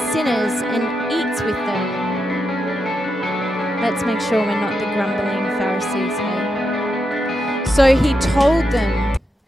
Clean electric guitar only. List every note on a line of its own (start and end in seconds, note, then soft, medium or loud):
0.00 0.25 B3 medium
0.00 0.25 G#4 medium
0.07 0.43 D4 soft
0.26 0.63 B3 medium
0.26 1.36 G#4 soft
0.44 0.80 D4 soft
0.63 0.99 B3 medium
0.81 1.18 D4 medium
1.00 2.11 B3 medium
1.19 1.55 D4 soft
1.37 1.74 G#4 medium
1.56 1.92 D4 medium
1.74 3.21 F#3 medium
1.74 2.85 A4 medium
1.93 2.29 D4 medium
2.12 2.47 C#4 medium
2.30 2.67 D4 soft
2.49 3.58 C#4 medium
2.68 3.04 D4 soft
2.86 3.22 A4 medium
3.04 3.41 D4 medium
3.23 4.70 F#3 medium
3.23 4.32 A4 medium
3.41 3.77 D4 medium
3.59 3.96 C#4 medium
3.78 4.14 D4 medium
3.97 4.78 C#4 medium
4.15 4.52 D4 soft
4.33 4.70 A4 medium
4.52 4.88 D4 medium
4.70 6.17 G#3 medium
4.70 5.80 G#4 medium
4.88 5.25 D4 medium
5.07 5.44 B3 soft
5.26 5.63 D4 medium
5.44 6.55 B3 soft
5.63 5.99 D4 soft
5.82 6.17 G#4 medium
5.99 6.36 D4 soft
6.18 7.65 G#3 medium
6.18 7.28 G#4 medium
6.36 6.73 D4 soft
6.55 6.92 B3 medium
6.73 7.10 D4 medium
6.93 8.03 B3 medium
7.11 7.47 D4 soft
7.29 7.66 G#4 medium
7.47 7.85 D4 medium
7.66 9.14 F#3 medium
7.66 8.77 A4 medium
7.85 8.22 D4 soft
8.04 8.40 C#4 soft
8.22 8.59 D4 medium
8.41 9.17 C#4 medium
8.60 8.96 D4 soft
8.78 9.15 A4 medium
8.96 9.17 D4 soft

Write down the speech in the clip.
sinners and eats with them. Let's make sure we're not the grumbling Pharisees, hey? So he told them